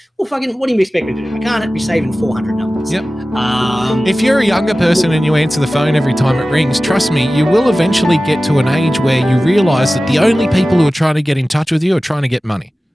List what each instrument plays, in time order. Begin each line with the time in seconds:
1.01 felt piano D2
1.31 felt piano A3
1.62 felt piano A2
1.90 felt piano G2
2.19 felt piano A2
2.48 felt piano A3
2.76 felt piano D2
3.04 felt piano A2
3.32 felt piano A3
3.61 felt piano G3
3.90 felt piano A2 A4
4.22 felt piano A3
4.53 felt piano D2 E5, cello A3, ambient pad B3 F#4 D5
4.74 felt piano B3
4.95 felt piano A3
5.14 cello B3, felt piano B3
5.35 felt piano A3
5.54 felt piano B3
5.72 cello D4, felt piano F#4 D5
5.91 felt piano A3
6.00 cello E4
6.10 felt piano A2
6.28 felt piano D2 B4, cello F#4
6.50 felt piano B3
6.57 cello D4
6.69 felt piano A3
6.87 felt piano B3 A4, cello E4
7.07 felt piano A3
7.16 cello D4
7.27 felt piano B3
7.45 cello F#4, felt piano F#4 D5
7.66 felt piano A3
7.76 cello E4
7.87 felt piano A2
8.05 felt piano G2 A5, ambient pad B3 G4 D5, cello D4
8.28 felt piano B3
8.47 felt piano G3
8.63 felt piano B3, cello E4
8.86 felt piano A3
9.04 felt piano B3
9.22 cello D4, felt piano G4 G5
9.42 felt piano G3
9.63 felt piano D3
9.81 felt piano G2 E5, cello C#4
10.01 felt piano B3
10.11 cello B3
10.20 felt piano G3
10.38 felt piano B3 D5, cello D4
10.57 felt piano A3
10.75 felt piano B3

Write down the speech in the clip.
well, fucking, what do you expect me to do? I can't be saving 400 numbers. Yep. Um, If you're a younger person and you answer the phone every time it rings, trust me, you will eventually get to an age where you realize that the only people who are trying to get in touch with you are trying to get money.